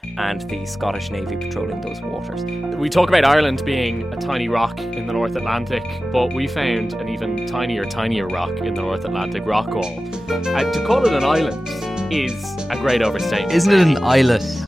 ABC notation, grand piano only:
X:1
M:4/4
L:1/8
Q:1/4=196
K:Bb
V:1 name="Grand piano"
z [F,Ff]2 [B,Bd]2 [B,Bd]2 [A,Ac] | [F,Ff]2 [A,Ac] [F,Ff]2 [B,Bd]2 [F,Ff]- | [F,Ff] [F,Ff]2 [B,Bd]2 [B,Bd]2 [A,Ac] | [F,Ff]2 [A,Ac] [F,Ff]2 [B,Bd]2 [F,Ff]- |
[F,Ff] [F,Ff]2 [B,Bd]2 [B,Bd]2 [A,Ac] | [F,Ff]2 [A,Ac] [F,Ff]2 [B,Bd]2 [F,Ff]- | [F,Ff] [F,Ff]2 [B,Bd]2 [B,Bd]2 [A,Ac] | [F,Ff]2 [A,Ac] [F,Ff]2 [B,Bd]2 [F,Ff] |
z [Ff] [B,B] [A,A]2 [B,B]2 [_G_g] | [^F,^F]2 [Cc] [F^f]2 [A,A]2 [Dd]- | [Dd] [Gg] [Dd] [B,B]2 [Dd]2 [_A_a] | [_A,_A]2 [Ff] [A_a]2 [Dd]2 [_D_d] |]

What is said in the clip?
and the Scottish Navy patrolling those waters. We talk about Ireland being a tiny rock in the North Atlantic, but we found an even tinier, tinier rock in the North Atlantic, Rockall. Uh, to call it an island is a great overstatement. Isn't really. it an islet?